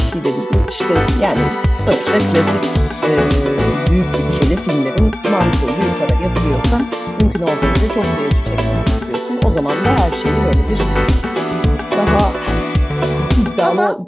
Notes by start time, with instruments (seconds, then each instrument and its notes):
Already playing: grand piano G3 C#4 E4 A4, string section A4 E5 C#6
0.12 cross-stick, closed hi-hat, shaker
0.25 clean electric guitar F#4 G4 A4 B4, string section F#5 B5, open hi-hat, shaker
0.40 closed hi-hat, shaker
0.53 analog synth bass G1, kick, closed hi-hat, shaker
0.68 cross-stick, closed hi-hat, shaker
0.80 grand piano G3 B3 F#4 A4, clean electric guitar F#4 G4 A4 B4, open hi-hat, shaker
0.95 analog synth bass G1, grand piano G3 B3 A4 F#5, cross-stick, closed hi-hat, shaker
1.08 kick, snare, closed hi-hat, shaker
1.23 clean electric guitar F#4 G4 A4 B4, snare, closed hi-hat, shaker
1.35 analog synth bass D2, grand piano G3 B3 A4 F#5, open hi-hat, shaker
1.52 closed hi-hat, shaker
1.64 kick, closed hi-hat, shaker
1.79 analog synth bass G1, muted clean electric guitar stroke, closed hi-hat, shaker
1.91 clean electric guitar F#4 G4 A4 B4, snare, open hi-hat, shaker
2.07 analog synth bass G2, grand piano G3 B3 F#4 A4, snare, closed hi-hat, shaker
2.20 analog synth bass G2, snare, closed hi-hat, shaker
2.34 grand piano G3 B3 F#4 A4, snare, closed hi-hat, shaker
2.47 grand piano E3 B3 D4 E4, clean electric guitar F#4 G4 A4 B4, open hi-hat, shaker
2.63 snare, closed hi-hat, shaker
2.75 analog synth bass D2, string section B4 E5 D6, kick, closed hi-hat, crash, high conga, shaker
2.90 cross-stick, shaker
3.02 grand piano E3 B3 D4 F#4, clean electric guitar E4 F#4 B4 D5, open hi-hat, shaker
3.17 analog synth bass D2, grand piano E3 B3 D4 F#4, cross-stick, closed hi-hat, high conga, low conga, shaker
3.31 kick, snare, closed hi-hat, shaker
3.46 clean electric guitar E4 F#4 B4 D5, closed hi-hat
3.58 analog synth bass A1, grand piano E3 B3 D4 F#4, open hi-hat, high conga, shaker
3.74 closed hi-hat, shaker
3.87 analog synth bass D2, kick, closed hi-hat, shaker
4.01 analog synth bass D2, muted clean electric guitar stroke
4.14 clean electric guitar E4 F#4 B4 D5, open hi-hat, high conga, shaker
4.29 closed hi-hat, low conga, shaker
4.42 analog synth bass D1, kick, snare, closed hi-hat, shaker
4.57 cross-stick, closed hi-hat, high conga, shaker
4.69 clean electric guitar E4 F#4 B4 D5, open hi-hat, shaker
4.85 closed hi-hat, shaker
4.98 analog synth bass A#1, string section A#3 F5 A5, kick, closed hi-hat, high conga, shaker
5.13 cross-stick, shaker
5.25 grand piano F3 A#3 D4 A4, clean electric guitar F4 A4 A#4 D5, open hi-hat, shaker
5.40 analog synth bass A#1, grand piano F3 A#3 D4 A5, cross-stick, closed hi-hat, high conga, low conga, shaker
5.53 kick, snare, closed hi-hat, shaker
5.68 clean electric guitar F4 A4 A#4 D5, snare, closed hi-hat, shaker
5.80 analog synth bass F2, grand piano F3 A#3 D4 A5, open hi-hat, high conga, shaker
5.96 closed hi-hat, shaker
6.09 kick, closed hi-hat, shaker
6.23 analog synth bass A#1, muted clean electric guitar stroke, shaker
6.36 clean electric guitar F4 A4 A#4 D5, open hi-hat, high conga, low conga, shaker
6.52 closed hi-hat, shaker
6.64 analog synth bass A#2, kick, snare, closed hi-hat, shaker
6.79 cross-stick, closed hi-hat, high conga, shaker
6.92 clean electric guitar F4 A4 A#4 D5, open hi-hat, shaker
7.07 closed hi-hat, low conga, shaker
7.20 analog synth bass A1, string section A4 E5 C#6, kick, closed hi-hat, high conga, shaker
7.35 cross-stick, shaker
7.47 grand piano G3 C#4 E4 A4, clean electric guitar E4 G4 A4 C#5, open hi-hat, shaker
7.62 analog synth bass A1, grand piano G3 C#4 E4 A4, cross-stick, closed hi-hat, high conga, low conga, shaker
7.75 kick, snare, closed hi-hat, shaker
7.90 clean electric guitar E4 G4 A4 C#5, closed hi-hat
8.02 analog synth bass E2, grand piano G3 C#4 E4 A4, open hi-hat, high conga, shaker
8.19 closed hi-hat, shaker
8.31 analog synth bass A1, kick, closed hi-hat, shaker
8.46 analog synth bass A1, muted clean electric guitar stroke
8.58 clean electric guitar E4 G4 A4 C#5, open hi-hat, high conga, shaker
8.74 closed hi-hat, low conga, shaker
8.87 analog synth bass A2, kick, snare, closed hi-hat, shaker
9.01 cross-stick, closed hi-hat, high conga, shaker
9.14 clean electric guitar F#4 G4 A4 B4, string section F#5 B5, open hi-hat, shaker
9.30 closed hi-hat, shaker
9.42 analog synth bass G1, kick, closed hi-hat, high conga, shaker
9.57 cross-stick, shaker
9.69 grand piano G3 B3 F#4 A4, clean electric guitar F#4 G4 A4 B4, open hi-hat, shaker
9.84 analog synth bass G1, grand piano G3 B3 A4 F#5, cross-stick, closed hi-hat, high conga, low conga, shaker
9.98 kick, snare, closed hi-hat, shaker
10.12 clean electric guitar F#4 G4 A4 B4, snare, closed hi-hat, shaker
10.24 analog synth bass D2, grand piano G3 B3 A4 F#5, open hi-hat, high conga, shaker
10.41 closed hi-hat, shaker
10.53 kick, closed hi-hat, shaker
10.68 analog synth bass G1, muted clean electric guitar stroke, shaker
10.80 clean electric guitar F#4 G4 A4 B4, open hi-hat, high conga, low conga, shaker
10.95 grand piano G3 B3 F#4 A4, closed hi-hat, shaker
11.09 analog synth bass D1, kick, snare, closed hi-hat, shaker
11.23 grand piano G3 B3 F#4 A4, cross-stick, closed hi-hat, high conga, shaker
11.36 grand piano E3 B3 D4 E4, clean electric guitar F#4 G4 A4 B4, open hi-hat, shaker
11.51 closed hi-hat, low conga, shaker
11.64 analog synth bass D2, string section B4 E5 D6, kick, closed hi-hat, high conga, shaker
11.79 cross-stick, shaker
11.91 grand piano E3 B3 D4 F#4, clean electric guitar E4 F#4 B4 D5, open hi-hat, shaker
12.07 analog synth bass D2, grand piano E3 B3 D4 F#4, cross-stick, closed hi-hat, high conga, low conga, shaker
12.19 kick, snare, closed hi-hat, shaker
12.34 clean electric guitar E4 F#4 B4 D5, closed hi-hat
12.47 analog synth bass A1, grand piano E3 B3 D4 F#4, open hi-hat, high conga, shaker
12.63 closed hi-hat, shaker
12.75 analog synth bass D2, kick, closed hi-hat, shaker
12.90 analog synth bass D2, muted clean electric guitar stroke
13.02 clean electric guitar E4 F#4 B4 D5, open hi-hat, high conga, shaker
13.18 closed hi-hat, low conga, shaker
13.30 analog synth bass D1, kick, snare, closed hi-hat, shaker
13.46 cross-stick, closed hi-hat, high conga, shaker
13.58 clean electric guitar E4 F#4 B4 D5, open hi-hat, shaker
13.74 closed hi-hat, shaker